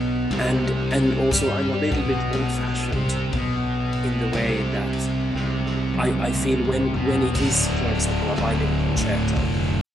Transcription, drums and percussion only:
0.31 snare, ride
0.91 ride
1.31 kick, ride
1.92 kick, snare, ride
2.33 snare, ride
2.92 kick, ride
3.33 kick, ride
3.93 ride
4.33 snare, ride
4.93 ride
5.36 snare
5.66 snare
5.94 high tom
6.14 high tom
6.35 mid tom
6.65 mid tom
6.94 floor tom
7.15 floor tom
7.35 kick, crash
7.95 open hi-hat
8.36 snare, open hi-hat
8.96 kick, open hi-hat
9.36 kick, open hi-hat

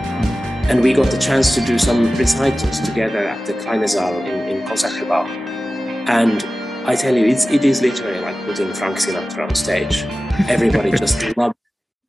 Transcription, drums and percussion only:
0.04 closed hi-hat
0.23 kick, snare, clap, closed hi-hat
0.33 closed hi-hat
0.44 closed hi-hat
0.64 kick, closed hi-hat
0.74 closed hi-hat
0.83 closed hi-hat
1.03 kick, snare, clap, closed hi-hat
1.14 closed hi-hat
1.24 closed hi-hat
1.34 snare, closed hi-hat
1.43 kick, closed hi-hat
1.54 closed hi-hat
1.63 closed hi-hat
1.73 closed hi-hat
1.82 kick, snare, clap, closed hi-hat
2.04 closed hi-hat
2.13 snare, closed hi-hat
2.23 kick, closed hi-hat
2.43 closed hi-hat
2.53 closed hi-hat
2.64 kick, snare, clap
2.83 snare
9.50 kick
9.71 closed hi-hat
9.90 kick, snare
10.11 closed hi-hat
10.30 kick
10.42 snare
10.51 closed hi-hat
10.70 kick, snare
10.91 closed hi-hat
11.10 kick

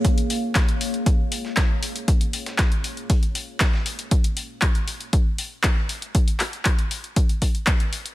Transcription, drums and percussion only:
0.05 kick, closed hi-hat
0.18 closed hi-hat
0.30 closed hi-hat, open hi-hat
0.55 kick, snare, clap, closed hi-hat
0.68 closed hi-hat
0.81 closed hi-hat, open hi-hat
0.94 closed hi-hat
1.06 kick, closed hi-hat
1.32 closed hi-hat, open hi-hat
1.45 snare
1.57 kick, snare, clap, closed hi-hat
1.83 closed hi-hat, open hi-hat
1.96 closed hi-hat
2.08 kick, closed hi-hat
2.21 closed hi-hat
2.33 closed hi-hat, open hi-hat
2.46 snare, closed hi-hat
2.58 kick, snare, clap, closed hi-hat
2.72 closed hi-hat
2.84 closed hi-hat, open hi-hat
2.97 closed hi-hat
3.10 kick, closed hi-hat, open hi-hat
3.23 closed hi-hat
3.35 closed hi-hat, open hi-hat
3.60 kick, snare, clap, closed hi-hat
3.74 snare
3.86 closed hi-hat, open hi-hat
3.99 closed hi-hat
4.11 kick, closed hi-hat
4.24 closed hi-hat
4.37 open hi-hat
4.62 kick, clap, closed hi-hat
4.75 closed hi-hat
4.88 open hi-hat
5.00 closed hi-hat
5.13 kick, closed hi-hat
5.38 open hi-hat
5.63 kick, clap, closed hi-hat
5.89 open hi-hat
6.02 closed hi-hat
6.15 kick, closed hi-hat
6.28 closed hi-hat
6.40 clap, open hi-hat
6.53 closed hi-hat
6.65 kick, clap, closed hi-hat
6.79 closed hi-hat
6.91 open hi-hat
7.04 closed hi-hat
7.16 kick, closed hi-hat
7.29 closed hi-hat
7.42 kick, open hi-hat
7.55 closed hi-hat
7.67 kick, clap, closed hi-hat
7.80 closed hi-hat
7.93 open hi-hat
8.06 closed hi-hat

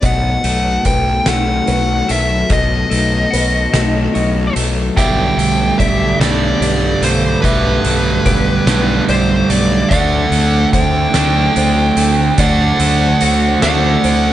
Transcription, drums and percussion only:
0.02 kick, closed hi-hat
0.44 closed hi-hat
0.85 kick, closed hi-hat
1.26 snare, closed hi-hat
1.67 closed hi-hat
2.09 closed hi-hat
2.50 kick, closed hi-hat
2.91 closed hi-hat
3.33 closed hi-hat
3.74 snare, closed hi-hat
4.15 closed hi-hat
4.56 closed hi-hat
4.97 kick, closed hi-hat
5.39 closed hi-hat
5.80 kick, closed hi-hat
6.21 snare, closed hi-hat
6.62 closed hi-hat
7.03 closed hi-hat
7.44 kick, closed hi-hat
7.84 closed hi-hat
8.26 kick, closed hi-hat
8.67 snare, closed hi-hat
9.09 closed hi-hat
9.50 closed hi-hat
9.91 kick, closed hi-hat
10.32 closed hi-hat
10.73 kick, closed hi-hat
11.14 snare, closed hi-hat
11.56 closed hi-hat
11.97 closed hi-hat
12.38 kick, closed hi-hat
12.80 closed hi-hat
13.21 closed hi-hat
13.62 snare, closed hi-hat
14.04 closed hi-hat

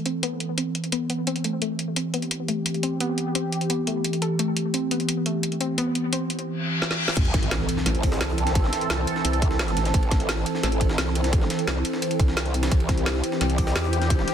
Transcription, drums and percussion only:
0.06 closed hi-hat
0.23 closed hi-hat
0.40 closed hi-hat
0.58 closed hi-hat
0.75 closed hi-hat
0.84 closed hi-hat
0.92 closed hi-hat
1.10 closed hi-hat
1.27 closed hi-hat
1.36 closed hi-hat
1.44 closed hi-hat
1.62 closed hi-hat
1.79 closed hi-hat
1.96 closed hi-hat
2.14 closed hi-hat
2.22 closed hi-hat
2.31 closed hi-hat
2.48 closed hi-hat
2.66 closed hi-hat
2.74 closed hi-hat
2.83 closed hi-hat
3.00 closed hi-hat
3.18 closed hi-hat
3.35 closed hi-hat
3.52 closed hi-hat
3.61 closed hi-hat
3.70 closed hi-hat
3.87 closed hi-hat
4.04 closed hi-hat
4.13 closed hi-hat
4.22 closed hi-hat
4.39 closed hi-hat
4.57 closed hi-hat
4.74 closed hi-hat
4.91 closed hi-hat
5.00 closed hi-hat
5.09 closed hi-hat
5.26 closed hi-hat
5.43 closed hi-hat
5.52 closed hi-hat
5.61 closed hi-hat
5.78 closed hi-hat
5.95 closed hi-hat
6.13 closed hi-hat
6.30 closed hi-hat
6.39 closed hi-hat
6.82 snare
6.91 snare
7.08 snare
7.17 kick, closed hi-hat, crash, ride
7.25 ride
7.34 kick, snare, closed hi-hat, ride
7.43 closed hi-hat
7.51 snare, closed hi-hat, ride
7.60 snare
7.69 closed hi-hat, ride
7.77 snare
7.86 snare, closed hi-hat, ride
7.95 closed hi-hat
8.03 kick, closed hi-hat, ride
8.12 snare
8.21 snare, closed hi-hat, ride
8.29 snare
8.38 closed hi-hat, ride
8.47 snare, closed hi-hat
8.55 kick, closed hi-hat, ride
8.64 snare
8.73 snare, closed hi-hat, ride
8.81 closed hi-hat
8.90 snare, closed hi-hat, ride
9.07 closed hi-hat, ride
9.16 snare
9.25 closed hi-hat, ride
9.33 closed hi-hat, ride
9.42 kick, closed hi-hat, ride
9.51 snare
9.59 snare, closed hi-hat, ride
9.68 snare, closed hi-hat
9.77 snare, closed hi-hat, ride
9.85 snare, closed hi-hat
9.94 kick, closed hi-hat, ride
10.03 ride
10.11 kick, snare, closed hi-hat, ride
10.20 closed hi-hat
10.29 snare, closed hi-hat, ride
10.37 snare
10.46 closed hi-hat, ride
10.55 snare
10.63 snare, closed hi-hat, ride
10.72 closed hi-hat
10.81 kick, closed hi-hat, ride
10.89 snare
10.98 snare, closed hi-hat, ride
11.07 snare
11.15 closed hi-hat, ride
11.24 snare, closed hi-hat
11.33 kick, closed hi-hat, ride
11.41 snare
11.50 snare, closed hi-hat, ride
11.59 closed hi-hat
11.67 snare, closed hi-hat, ride
11.85 closed hi-hat, ride
11.93 snare
12.02 closed hi-hat, ride
12.11 closed hi-hat, ride
12.20 kick, closed hi-hat, ride
12.28 snare
12.37 snare, closed hi-hat, ride
12.46 snare, closed hi-hat
12.54 closed hi-hat, ride
12.63 snare, closed hi-hat, ride
12.72 kick, closed hi-hat, ride
12.80 ride
12.89 kick, snare, closed hi-hat, ride
12.98 closed hi-hat
13.06 snare, closed hi-hat, ride
13.15 snare
13.24 closed hi-hat, ride
13.32 snare
13.41 snare, closed hi-hat, ride
13.50 closed hi-hat
13.58 kick, closed hi-hat, ride
13.67 snare
13.76 snare, closed hi-hat, ride
13.84 snare
13.93 closed hi-hat, ride
14.02 snare, closed hi-hat
14.10 kick, closed hi-hat, ride
14.19 snare
14.28 snare, closed hi-hat, ride

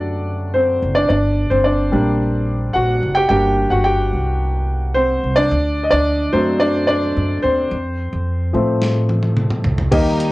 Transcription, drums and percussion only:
8.82 snare
9.09 high tom
9.23 high tom
9.37 mid tom
9.50 mid tom
9.64 floor tom
9.78 floor tom
9.92 kick, closed hi-hat, crash
10.20 closed hi-hat

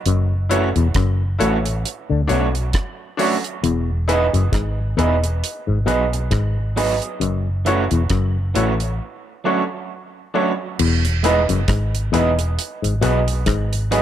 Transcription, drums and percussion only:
0.06 closed hi-hat
0.51 closed hi-hat
0.76 closed hi-hat
0.94 kick, cross-stick, closed hi-hat
1.41 closed hi-hat
1.66 closed hi-hat
1.85 closed hi-hat
2.29 closed hi-hat
2.55 closed hi-hat
2.73 kick, cross-stick, closed hi-hat
3.19 open hi-hat
3.44 closed hi-hat
3.64 closed hi-hat
4.09 closed hi-hat
4.34 closed hi-hat
4.53 kick, cross-stick, closed hi-hat
4.99 closed hi-hat
5.24 closed hi-hat
5.44 closed hi-hat
5.88 closed hi-hat
6.13 closed hi-hat
6.31 kick, cross-stick, closed hi-hat
6.77 open hi-hat
7.02 closed hi-hat
7.21 closed hi-hat
7.66 closed hi-hat
7.91 closed hi-hat
8.10 kick, cross-stick, closed hi-hat
8.55 closed hi-hat
8.80 closed hi-hat
10.79 crash
11.05 closed hi-hat
11.24 closed hi-hat
11.49 closed hi-hat
11.68 kick, cross-stick, closed hi-hat
11.95 closed hi-hat
12.14 closed hi-hat
12.39 closed hi-hat
12.59 closed hi-hat
12.84 closed hi-hat
13.03 closed hi-hat
13.28 closed hi-hat
13.46 kick, cross-stick, closed hi-hat
13.73 closed hi-hat
13.92 closed hi-hat

